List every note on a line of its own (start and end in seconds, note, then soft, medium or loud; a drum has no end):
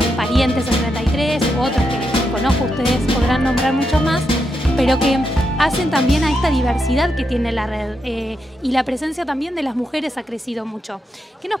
0.00 0.34 E2 loud
0.00 0.22 G2 medium
0.00 0.22 D3 medium
0.00 0.23 F3 medium
0.00 0.23 B3 medium
0.00 0.22 F4 loud
0.00 0.20 G4 medium
0.00 0.21 A#4 medium
0.00 snare loud
0.00 hi-hat pedal medium
0.21 0.36 B3 soft
0.21 0.36 F4 medium
0.21 0.35 G4 medium
0.21 0.56 D#5 loud
0.21 snare soft
0.25 0.34 F3 medium
0.35 0.70 F2 loud
0.35 0.58 F3 medium
0.35 0.58 C4 medium
0.35 0.56 D#4 medium
0.35 0.54 A4 medium
0.35 kick loud
0.35 snare soft
0.47 snare soft
0.56 0.70 D#4 medium
0.56 0.70 A4 medium
0.56 snare soft
0.60 0.69 C4 soft
0.65 snare soft
0.70 1.05 D2 medium
0.70 0.93 F3 medium
0.70 0.93 C4 loud
0.70 0.92 D#4 loud
0.70 0.90 A4 loud
0.70 snare loud
0.70 hi-hat pedal medium
0.91 1.05 C4 medium
0.91 1.06 D#4 medium
0.91 1.06 A4 medium
0.91 snare soft
1.05 1.41 D#2 loud
1.05 1.28 F3 medium
1.05 1.29 C4 medium
1.05 1.28 D#4 medium
1.05 1.27 A4 medium
1.05 kick loud
1.05 snare soft
1.28 1.41 C4 soft
1.28 1.42 D#4 medium
1.28 1.42 A4 medium
1.28 snare soft
1.41 1.63 C#2 medium
1.41 1.64 F3 medium
1.41 1.65 C4 loud
1.41 1.63 D#4 medium
1.41 1.62 A4 medium
1.41 snare loud
1.41 hi-hat pedal medium
1.63 1.76 C4 soft
1.63 1.77 D#4 medium
1.63 1.77 A4 medium
1.63 1.78 D#5 medium
1.63 1.77 G5 medium
1.63 muted upright bass stroke soft
1.63 snare soft
1.71 1.99 C3 medium
1.71 snare soft
1.76 2.13 C2 medium
1.76 1.99 G3 medium
1.76 2.00 A#3 medium
1.76 1.99 E4 medium
1.76 1.96 G4 medium
1.76 1.98 A#4 medium
1.76 1.99 G5 medium
1.76 kick loud
1.76 snare soft
1.89 snare soft
1.98 2.12 A#3 medium
1.98 2.13 E4 soft
1.98 2.13 G4 medium
1.98 2.14 A#4 medium
1.98 2.15 G5 medium
1.98 snare soft
2.07 snare soft
2.12 2.49 A#1 medium
2.12 2.36 C3 medium
2.12 2.36 G3 medium
2.12 2.36 A#3 medium
2.12 2.35 E4 medium
2.12 2.35 G4 medium
2.12 2.33 G4 loud
2.12 2.35 E5 medium
2.12 snare loud
2.12 hi-hat pedal medium
2.34 2.49 A#3 soft
2.34 2.49 E4 medium
2.34 2.49 G4 medium
2.34 2.48 G4 medium
2.34 2.49 E5 medium
2.34 snare soft
2.48 2.85 G1 medium
2.48 2.71 F3 medium
2.48 2.72 B3 medium
2.48 2.71 D4 medium
2.48 2.70 G4 medium
2.48 2.69 G4 medium
2.48 2.71 E5 loud
2.48 kick loud
2.48 snare medium
2.71 2.84 F3 soft
2.71 2.84 B3 medium
2.71 2.85 D4 medium
2.71 2.85 G4 medium
2.71 2.85 D5 loud
2.84 3.21 F#1 loud
2.84 3.07 G2 medium
2.84 3.08 D3 medium
2.84 3.08 F3 medium
2.84 3.07 B3 medium
2.84 3.06 D4 medium
2.84 3.05 G4 medium
2.84 snare loud
2.84 hi-hat pedal medium
3.07 3.19 F3 medium
3.07 3.20 B3 medium
3.07 3.21 D4 medium
3.07 3.21 G4 medium
3.07 snare loud
3.20 3.57 F1 medium
3.20 3.43 F3 medium
3.20 3.43 C4 medium
3.20 3.44 D#4 medium
3.20 3.41 F4 medium
3.20 3.42 A4 medium
3.20 3.41 D5 medium
3.20 kick loud
3.20 snare soft
3.42 3.57 C4 medium
3.42 3.57 D#4 soft
3.42 3.56 F4 medium
3.42 3.57 A4 medium
3.42 3.57 D5 medium
3.42 snare soft
3.56 3.92 F2 medium
3.56 3.79 F3 medium
3.56 3.80 C4 medium
3.56 3.80 D#4 medium
3.56 3.77 A4 medium
3.56 3.78 A4 medium
3.56 3.78 F5 medium
3.56 snare loud
3.56 hi-hat pedal medium
3.79 3.94 D#4 medium
3.79 3.92 A4 medium
3.79 3.93 A4 medium
3.79 3.93 F5 medium
3.79 snare soft
3.83 3.93 C4 soft
3.87 snare soft
3.93 4.28 D#2 medium
3.93 4.16 F3 medium
3.93 4.16 C4 medium
3.93 4.16 D#4 medium
3.93 4.14 A4 medium
3.93 4.15 D#5 loud
3.93 kick loud
3.93 snare soft
4.04 snare soft
4.15 4.29 C4 soft
4.15 4.30 D#4 medium
4.15 4.29 A4 medium
4.15 snare soft
4.28 4.64 D2 medium
4.28 4.51 F3 medium
4.28 4.52 C4 medium
4.28 4.52 D#4 medium
4.28 4.50 A4 medium
4.28 snare loud
4.28 hi-hat pedal medium
4.51 4.66 C4 medium
4.51 4.66 D#4 medium
4.51 4.65 A4 medium
4.51 snare soft
4.59 snare soft
4.65 5.00 C2 medium
4.65 4.87 C3 medium
4.65 4.88 G3 medium
4.65 4.88 A#3 loud
4.65 4.87 E4 loud
4.65 4.85 G4 loud
4.65 kick loud
4.65 snare soft
4.77 snare soft
4.86 5.00 A#3 soft
4.86 5.00 E4 medium
4.86 5.01 G4 medium
4.86 5.00 A5 loud
4.86 snare soft
4.99 5.36 A1 medium
4.99 5.22 G3 medium
4.99 5.23 A#3 medium
4.99 5.23 E4 medium
4.99 5.21 G4 medium
4.99 5.22 G5 loud
4.99 snare loud
4.99 hi-hat pedal medium
5.22 5.38 A#3 soft
5.22 5.37 E4 soft
5.22 5.37 G4 medium
5.22 5.37 E5 medium
5.22 snare soft
5.30 snare soft
5.36 5.72 G1 medium
5.36 5.59 G2 medium
5.36 5.60 D3 medium
5.36 5.60 F3 medium
5.36 5.60 B3 medium
5.36 5.60 D4 medium
5.36 5.58 G4 medium
5.36 5.58 A5 loud
5.36 kick loud
5.36 snare soft
5.58 5.73 B3 soft
5.58 5.74 D4 medium
5.58 5.73 G4 medium
5.58 5.72 G5 medium
5.58 snare soft
5.63 5.71 F3 soft
5.72 6.08 B1 loud
5.72 5.95 F3 medium
5.72 5.96 B3 medium
5.72 5.94 D4 medium
5.72 5.93 G4 medium
5.72 5.94 E5 medium
5.72 snare medium
5.72 hi-hat pedal medium
5.94 6.09 F3 soft
5.94 6.10 B3 soft
5.94 6.09 D4 medium
5.94 6.08 G4 medium
5.94 6.09 E5 loud
5.94 snare medium
6.07 10.43 C2 loud
6.07 10.46 C3 medium
6.07 10.47 G3 medium
6.07 10.47 A#3 medium
6.07 kick loud
6.07 crash medium
6.12 10.48 E4 medium
6.12 10.49 G4 loud
6.31 6.44 C6 loud
6.44 6.66 A5 medium
6.68 6.80 G5 medium
6.81 7.02 E5 medium
7.04 7.17 D5 medium
7.17 10.43 C5 medium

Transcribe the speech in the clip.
en Parientes en 33, u otros que conozco, ustedes podrán nombrar muchos más, pero que hacen también a esta diversidad que tiene la red eh, y la presencia también de las mujeres ha crecido mucho. ¿Qué nos